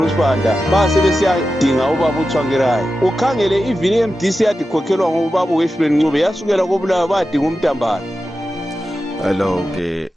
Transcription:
Already playing: clarinet D4
0.00 double bass section G1, cello section G2, bassoon G3, french horn section A#3, oboe G4, violin section A#4
0.05 grand piano G1 G2, flute A#5
0.15 french horn section C4, violin section C5
0.20 violin section C5
0.30 viola section G3 D4, french horn section D4, violin section D5
0.35 grand piano A#3 D4 G4
0.45 french horn section F4, violin section F5
0.59 cello section D#2, double bass section D#2, bassoon D#3, viola section G3 D#4, french horn section D#4, clarinet D#4, violin section D#5
0.64 grand piano D#2 D#3, violin section D#5
0.92 viola section G3 D#4
0.96 grand piano A#3 D#4 G4
1.24 double bass section F1, grand piano F1 F2, cello section F2, bassoon F3, viola section A3 D#4, french horn section C4, oboe F4, violin section C5, flute A5
1.56 viola section A3 D#4, grand piano A3
1.61 grand piano D#4 F4
1.92 double bass section A#1, grand piano A#1 A#2, cello section A#2, viola section A#3 D4, french horn section C4, clarinet D4, violin section C5, flute A#5
2.28 grand piano A#3 D4 F4, viola section A#3 D4
2.65 double bass section A#1, grand piano A#1 A#2, cello section A#2, french horn section A#3, violin section A#4
3.01 viola section A#3 D4, grand piano A#3 D4 F4, violin section D#5
3.35 grand piano A#1 A#2, double bass section A#1, violin section D5
3.40 cello section A#2
3.75 grand piano A#3 D4 F4, viola section A#3 D4
4.09 grand piano A#2, cello section A#2, viola section D3 D4, violin section D4 A#4 F5, french horn section D4 F4
4.42 viola section F3 A#3, grand piano A#3, violin section F4 D5
4.71 viola section D3 D4, grand piano D4 F4, violin section D4 A#4 G5
5.03 grand piano F3, viola section F3 A#3, violin section F4 D5
5.31 viola section D3 D4, grand piano D4 F4, violin section D4 A#4 F5, french horn section D4 F4
5.46 violin section A5
5.58 viola section F3 A#3, violin section G5
5.63 grand piano A#3, violin section F4 D5
5.91 cello section A2, grand piano A2, viola section A3 C4, french horn section C4, violin section A4 C5 F5
6.06 violin section D#5
6.19 viola section F3 A3, grand piano C4, violin section F4 A4 D5
6.49 viola section A3 C4, french horn section C4 F4, grand piano C4 F4, violin section A4 C5
6.80 viola section F3 A3, grand piano A3, violin section F4 A4 F5
7.09 viola section A3 C4, grand piano C4 F4, violin section A4 C5 D#5
7.39 viola section F3 A3, grand piano C4, violin section F4 A4
7.67 cello section A#2, grand piano A#2, viola section D3 D4, french horn section A#3 D4, violin section D4 A#4 F5
7.97 viola section F3 A#3, grand piano A#3, violin section F4 D5
8.24 viola section D3 D4, grand piano D4 F4, violin section D4 A#4 G5
8.54 grand piano F3, viola section F3 A#3, violin section F4 D5
8.82 viola section D3 D4, french horn section A#3 D4, grand piano D4 F4, violin section F5
8.87 violin section D4 A#4
8.97 violin section A5
9.11 viola section F3 A#3, grand piano A#3, violin section F4 G5
9.15 violin section D5
9.40 grand piano D2, cello section D3, viola section A#3 D4, violin section D4 A#4 F5
9.57 violin section D#5
9.67 viola section F3 A#3, grand piano A#3, violin section F4 D5

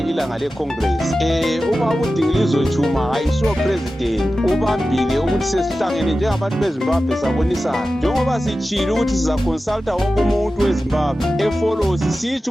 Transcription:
Already playing: hollow-body jazz guitar G3 C#4 F4
0.19 upright bass A#1, snare, hi-hat pedal
0.38 snare
0.50 upright bass C2, brush sweep, snare
0.70 hollow-body jazz guitar A5
0.80 upright bass C#2, hollow-body jazz guitar G5, snare, hi-hat pedal
0.99 hollow-body jazz guitar D3 F3 C4 E4 E5, muted upright bass stroke, snare
1.10 upright bass D2, hollow-body jazz guitar F5, brush sweep, snare
1.30 hollow-body jazz guitar E5
1.41 upright bass E2, hollow-body jazz guitar C5, snare, hi-hat pedal
1.59 hollow-body jazz guitar A#4, snare
1.72 upright bass F2, hollow-body jazz guitar D3 F3 C4 E4 A4, brush sweep, snare
1.91 hollow-body jazz guitar A#4, muted upright bass stroke
2.03 upright bass G2, hollow-body jazz guitar G4, snare, hi-hat pedal
2.21 hollow-body jazz guitar F#4, snare
2.33 upright bass A2, hollow-body jazz guitar D3 F3 C4 E4 F4, brush sweep, snare
2.54 hollow-body jazz guitar G4
2.64 upright bass F2, hollow-body jazz guitar G#4, snare, hi-hat pedal
2.83 hollow-body jazz guitar A#4, snare
2.94 upright bass C2, hollow-body jazz guitar A4
3.13 hollow-body jazz guitar A#4, snare
3.25 upright bass D2, hollow-body jazz guitar C5, snare, hi-hat pedal
3.44 hollow-body jazz guitar D5, kick, crash
3.55 upright bass D#2, hollow-body jazz guitar D#3 A#3 C4 G4 D#5, brush sweep, snare
3.66 snare
3.76 snare
3.86 upright bass C2, snare, hi-hat pedal
4.04 kick, snare
4.16 upright bass A#1, hollow-body jazz guitar G3 G4, brush sweep, snare
4.38 hollow-body jazz guitar A#3 A#4
4.47 upright bass G1, hollow-body jazz guitar D#4 D#5, snare, hi-hat pedal
4.66 hollow-body jazz guitar G4 G5, snare
4.78 upright bass E1, hollow-body jazz guitar E3 A3 D4 F#4 G4 F#5, brush sweep, snare
4.98 hollow-body jazz guitar G4 G5
5.08 upright bass F#1, hollow-body jazz guitar E4 E5, snare, hi-hat pedal
5.27 hollow-body jazz guitar G3 A#3 C#4 F#4 F#5, snare
5.39 upright bass A1, hollow-body jazz guitar G4 G5, brush sweep, snare
5.58 hollow-body jazz guitar F4 F5
5.70 upright bass E2, hollow-body jazz guitar E4 E5, snare, hi-hat pedal
5.88 hollow-body jazz guitar C#4 C#5, snare
6.00 upright bass D2, hollow-body jazz guitar D3 G#3 C#4 F#4, brush sweep, snare
6.30 upright bass A2, snare, hi-hat pedal
6.50 hollow-body jazz guitar D3 G#3 C#4 F#4, snare
6.61 upright bass G#2, brush sweep, snare
6.80 hollow-body jazz guitar C4 C5, snare
6.92 upright bass E2, snare, hi-hat pedal
7.11 hollow-body jazz guitar D4 D5, snare
7.23 upright bass D2, hollow-body jazz guitar A3 B3 D4 F4 B4, brush sweep, snare
7.42 kick
7.54 upright bass F2, hollow-body jazz guitar A3 D4 F4, snare, hi-hat pedal
7.73 hollow-body jazz guitar B3 B4, snare
7.84 upright bass E2, brush sweep, snare
7.95 upright bass D2
8.03 upright bass B1, hollow-body jazz guitar D4 D5, kick
8.15 upright bass D2, hollow-body jazz guitar B3 B4, snare, hi-hat pedal
8.45 upright bass C2, hollow-body jazz guitar G3 C4 E4, brush sweep, snare
8.76 upright bass A#1, hollow-body jazz guitar D5, snare, hi-hat pedal
8.80 hollow-body jazz guitar D4
8.94 hollow-body jazz guitar C4 C5, snare
9.06 upright bass A1, brush sweep, snare
9.37 upright bass G1, snare, hi-hat pedal
9.55 muted upright bass stroke
9.67 upright bass F1, brush sweep, snare
9.98 upright bass G#1, hollow-body jazz guitar G4 G5, snare, hi-hat pedal
10.16 hollow-body jazz guitar G#3 C4 D4 F4 F5, snare
10.29 upright bass A#1, brush sweep, snare
10.59 upright bass B1, hollow-body jazz guitar G#3 C4 D4, snare, hi-hat pedal
10.78 snare
10.90 upright bass C2, hollow-body jazz guitar E3 B3 D4, brush sweep, snare
11.20 upright bass D2, hollow-body jazz guitar F5, snare, hi-hat pedal
11.24 hollow-body jazz guitar F4
11.39 hollow-body jazz guitar E4 E5, snare
11.51 upright bass E2, brush sweep, snare
11.81 upright bass D2, snare, hi-hat pedal
12.01 hollow-body jazz guitar E3 G3 D4 F#4, snare
12.12 upright bass E2, brush sweep, snare

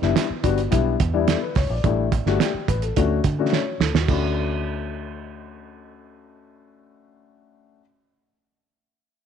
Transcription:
0.02 fingered electric bass F#1, upright piano G3 B3 D4 E4, snare
0.16 snare, closed hi-hat
0.30 muted fingered electric bass stroke
0.43 fingered electric bass G1, upright piano G3 B3 D4 F#4, kick, closed hi-hat
0.58 closed hi-hat
0.71 fingered electric bass B1, upright piano G3 B3 D4 E4, kick, closed hi-hat
1.00 fingered electric bass E2, kick, closed hi-hat
1.14 upright piano G3 B3 D4 E4
1.28 upright piano A4, snare, closed hi-hat
1.42 upright piano B4
1.55 fingered electric bass C#2, upright piano C#5, kick, snare, open hi-hat
1.70 fingered electric bass A#1, upright piano D5
1.84 fingered electric bass A1, upright piano G3 A3 D4 E4, kick, closed hi-hat
2.12 kick, closed hi-hat
2.26 fingered electric bass G1, upright piano G3 A3 D4 F#4, snare
2.40 upright piano G4, snare, closed hi-hat
2.54 muted fingered electric bass stroke
2.68 fingered electric bass A1, upright piano B4, kick, closed hi-hat
2.82 upright piano A4, closed hi-hat
2.96 fingered electric bass D2, upright piano A3 C#4 D4 F#4, kick, closed hi-hat
3.24 fingered electric bass D3, kick, closed hi-hat
3.39 upright piano A3 C#4 D4 F#4
3.53 upright piano C#5, snare
3.80 fingered electric bass D2, upright piano A4, snare
3.94 fingered electric bass D#2, upright piano F#4, snare
4.08 fingered electric bass D2, upright piano A3 C#4 D4 F#4, kick, crash

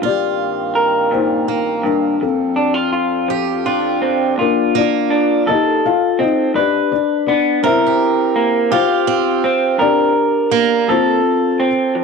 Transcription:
Already playing: harmonium G2 A#3
0.02 clean electric guitar G2, harmonium D#3, steel-string acoustic guitar F4, felt piano D5
0.06 harmonium C4, felt piano G4
0.75 clean electric guitar A#4
1.11 clean electric guitar A#2, felt piano D#4 C5
1.48 steel-string acoustic guitar A#3
1.83 clean electric guitar G2, felt piano D4 A#4
2.21 clean electric guitar F2, harmonium F2 F3 A4, felt piano A4
2.25 felt piano C4
2.56 clean electric guitar D4
2.74 clean electric guitar F4
2.93 clean electric guitar F4
3.28 clean electric guitar F3, steel-string acoustic guitar G4
3.66 steel-string acoustic guitar D4, clean electric guitar F4
4.02 clean electric guitar C4
4.38 clean electric guitar A#2 F4, felt piano F4 A#4
4.42 felt piano A#3 D4
4.75 steel-string acoustic guitar A#3, felt piano D4 F4 D5
5.10 clean electric guitar D4
5.46 clean electric guitar F2 A4, felt piano D#5
5.51 felt piano D#4 G4 A4
5.86 felt piano F4 F5
6.19 clean electric guitar C4, felt piano D#4 D#5
6.54 clean electric guitar G2 B4, felt piano D4 G4 B4 D5
6.92 felt piano D4 D5
7.27 clean electric guitar B3, felt piano D4 D5
7.63 clean electric guitar G2 A#4, steel-string acoustic guitar C4, felt piano E4 A#4 C5 E5
7.86 steel-string acoustic guitar G4
8.36 clean electric guitar A#3
8.71 clean electric guitar F2 G4, steel-string acoustic guitar F4, felt piano F4 C5 F5
9.07 steel-string acoustic guitar C4
9.44 clean electric guitar C4
9.78 clean electric guitar G2 A#4, felt piano D5
9.82 felt piano D4 G4 A#4
10.51 steel-string acoustic guitar A#3, clean electric guitar A#3
10.88 clean electric guitar F2 A4, felt piano C4 F4 A4 C5
11.60 clean electric guitar C4
11.95 clean electric guitar F3

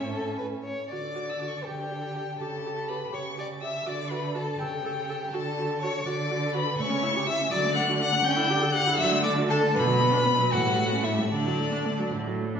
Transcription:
Already playing: cello A2, viola C#4, violin E5
0.11 violin A4
0.38 violin B4
0.64 violin C#5
0.90 cello D3, viola F#4, violin D5 D6
1.15 viola F#4
1.30 violin E6
1.40 viola F#4, violin D6
1.48 violin C#6
1.57 violin D6
1.65 cello D3, violin G4 G5, viola G4
1.90 viola G4
2.15 viola G4
2.39 cello C#3, viola G4, violin A4 A5
2.66 viola G4
2.88 viola G4, violin B4 B5
3.12 cello C#3, viola G4, violin C#5 C#6
3.37 viola G4, violin D5 D6
3.61 viola G4, violin E5 E6
3.86 cello D3, viola F#4, violin D5 D6
4.10 viola F#4, violin B4 B5
4.34 viola F#4, violin A4 A5
4.59 cello C#3, violin G4 G5, viola A4
4.85 viola A4
5.09 viola A4
5.31 cello D3, viola F#4, violin A4 A5
5.58 viola F#4
5.82 viola F#4, violin C#5 C#6
6.06 cello D3, viola F#4, violin D5 D6
6.30 viola F#4
6.54 viola F#4, violin B4 B5
6.79 cello C#3, viola A3, violin C#5 C#6
6.89 viola C#4
7.03 viola E4
7.16 viola G4
7.27 viola E4, violin E5 E6
7.40 viola C#4
7.52 cello D3, viola F#3, violin D5 D6
7.64 viola A3
7.74 viola D4, violin F#5 F#6
7.88 viola F#4
7.98 viola D4, violin F#5 F#6
8.12 viola A3
8.23 cello D3, viola C#4, violin G5 G6
8.37 viola E4
8.50 viola G4
8.62 viola A4
8.72 viola G4, violin F#5 F#6
8.87 viola E4
8.98 cello D3, viola F#3, violin E5 E6
9.11 viola A3
9.24 viola D4, violin D5 D6
9.37 viola F#4
9.49 viola D4, violin A4 A5
9.63 viola A3
9.74 cello B2, viola D3, violin B4 B5
9.87 viola F#3
10.00 viola B3
10.13 viola D4
10.26 viola B3
10.39 viola F#3
10.52 cello A2, viola E3, violin F#4 F#5
10.66 viola G3
10.79 viola A3
10.93 viola C#4
11.04 viola A3, violin E4 E5
11.18 viola G3
11.31 cello D3, viola D3, violin D4 D5
11.46 viola F#3
11.59 viola A3
11.72 viola D4
11.86 viola A3
11.99 viola F#3
12.12 cello A2, viola D3
12.27 viola F#3
12.41 viola A3
12.55 viola D4

